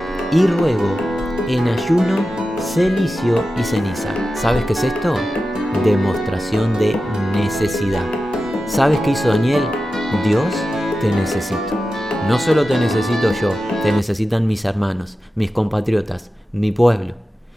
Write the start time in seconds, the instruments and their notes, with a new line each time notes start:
Already playing: baritone saxophone F#2, nylon-string guitar D3 B3 D4 F#4, cuban tres F#4
0.00 muted trumpet E4
0.19 cuban tres D5, muted nylon-string guitar stroke, high bongo
0.38 nylon-string guitar D3 B3 D4 F#4, cuban tres F#4, muted trumpet F#4
0.57 baritone saxophone E2, nylon-string guitar D3 B3 D4 F#4, high bongo, low bongo
0.78 nylon-string guitar D3 B3 D4 F#4, muted trumpet F#4, cuban tres B4
0.98 nylon-string guitar B2 E3 G#3 B3 E4, muted trumpet E4, high bongo
1.18 cuban tres E5, high bongo
1.38 nylon-string guitar E3 G#3 B3 E4, cuban tres B4, high bongo
1.57 baritone saxophone B2, muted trumpet C#4, cuban tres G#4
1.78 muted nylon-string guitar stroke, high bongo
1.97 baritone saxophone B2, nylon-string guitar E3 G#3 B3 E4, muted trumpet D4, cuban tres E4, high bongo
2.17 baritone saxophone A2, nylon-string guitar E3 G#3 B3 E4, muted trumpet E4, high bongo, low bongo
2.37 nylon-string guitar E3 G#3 B3 E4, cuban tres B4, high bongo
2.57 nylon-string guitar E3 B3 C#4 E4, cuban tres E4, high bongo
2.77 muted trumpet G#4
2.97 nylon-string guitar E3 B3 C#4 E4, cuban tres A4, high bongo
3.16 baritone saxophone E2, muted trumpet A4
3.37 cuban tres E5, muted nylon-string guitar stroke, high bongo
3.56 nylon-string guitar B3 C#4 E4, cuban tres A4, muted trumpet B4
3.76 baritone saxophone D2, nylon-string guitar E3 B3 E4, muted trumpet G#4, high bongo, low bongo
3.96 nylon-string guitar B3 C#4 E4, muted trumpet A4, cuban tres A4
4.16 nylon-string guitar D3 A3 D4 F#4, high bongo
4.36 muted trumpet B4, cuban tres D5, high bongo
4.56 nylon-string guitar D3 A3 D4 F#4, cuban tres A4, muted trumpet B4, high bongo
4.76 baritone saxophone D3, cuban tres F#4, muted trumpet C#5
4.96 muted nylon-string guitar stroke, high bongo
5.15 baritone saxophone C#3, nylon-string guitar A3 D4 F#4, cuban tres D4, muted trumpet D5, high bongo
5.35 baritone saxophone B2, nylon-string guitar D3 A3 D4 F#4, muted trumpet D4, high bongo, low bongo
5.55 nylon-string guitar A3 D4 F#4, muted trumpet D#4, cuban tres A4, high bongo
5.64 muted trumpet C#4
5.69 muted trumpet D#4
5.75 nylon-string guitar B2 D#3 A3 B3 F#4, cuban tres D#4, high bongo
5.95 muted trumpet F#4
6.14 nylon-string guitar D#3 A3 B3 F#4, cuban tres F#4, high bongo
6.34 baritone saxophone F#2, muted trumpet F#4
6.54 muted trumpet F#4, cuban tres D#5, muted nylon-string guitar stroke, high bongo
6.73 nylon-string guitar D#3 A3 B3 F#4, cuban tres F#4
6.93 baritone saxophone E2, nylon-string guitar D#3 A3 B3 F#4, high bongo, low bongo
7.13 nylon-string guitar D#3 A3 B3 F#4, muted trumpet G#4, cuban tres B4
7.34 nylon-string guitar B2 E3 G#3 B3 E4, high bongo
7.54 cuban tres E5, high bongo
7.73 nylon-string guitar E3 G#3 B3 E4, cuban tres B4, high bongo
7.93 baritone saxophone B2, cuban tres G#4
8.13 muted nylon-string guitar stroke, high bongo
8.33 nylon-string guitar E3 G#3 B3 E4, cuban tres E4, high bongo
8.53 baritone saxophone A2, nylon-string guitar E3 G#3 B3 E4, low bongo
8.73 nylon-string guitar E3 G#3 B3 E4, muted trumpet E4, cuban tres A4, low bongo
8.93 nylon-string guitar E3 A3 C#4 E4, cuban tres C#4, high bongo
9.13 muted trumpet G#4, high bongo
9.33 cuban tres E4, high bongo
9.52 baritone saxophone E2, nylon-string guitar A3 C#4 E4, cuban tres D4, muted trumpet A4, high bongo
9.73 muted trumpet B4, muted nylon-string guitar stroke, high bongo
9.92 nylon-string guitar D3 G#3 B3 E4, cuban tres G#4, muted trumpet B4, high bongo
10.12 baritone saxophone A2, nylon-string guitar D3 G#3 B3 E4, high bongo, low bongo
10.32 muted trumpet G#4, cuban tres A4
10.52 nylon-string guitar E3 A3 C#4 E4, muted trumpet A4, high bongo
10.72 cuban tres E4, muted trumpet G#4, high bongo
10.92 muted trumpet F#4, high bongo
11.11 baritone saxophone G2, nylon-string guitar A3 C#4 E4, cuban tres B3, muted trumpet F4, high bongo
11.31 muted nylon-string guitar stroke, high bongo
11.51 baritone saxophone G2, nylon-string guitar B3 F4, cuban tres D4, high bongo
11.70 baritone saxophone A2, nylon-string guitar G3 B3 F4, high bongo, low bongo
11.92 cuban tres A4, muted trumpet A4
12.11 nylon-string guitar E3 A3 C#4 E4, cuban tres C#4, high bongo
12.31 muted trumpet B4, high bongo
12.51 cuban tres E4, high bongo
12.70 baritone saxophone E2, nylon-string guitar A3 C#4 E4, cuban tres D4, muted trumpet C#5, high bongo
12.90 muted trumpet D5, muted nylon-string guitar stroke, high bongo
13.10 nylon-string guitar D3 G#3 B3 E4, cuban tres G#4, muted trumpet D5, high bongo
13.30 baritone saxophone A2, nylon-string guitar D3 G#3 B3 E4, high bongo, low bongo
13.51 cuban tres A4, muted trumpet B4
13.69 nylon-string guitar E3 A3 C#4 E4, muted trumpet C#5, high bongo
13.90 cuban tres E4, muted trumpet B4, high bongo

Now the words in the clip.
y ruego en ayuno, celicio y ceniza. ¿Sabes qué es esto? Demostración de necesidad. ¿Sabes qué hizo Daniel? Dios te necesito. No solo te necesito yo, te necesitan mis hermanos, mis compatriotas, mi pueblo.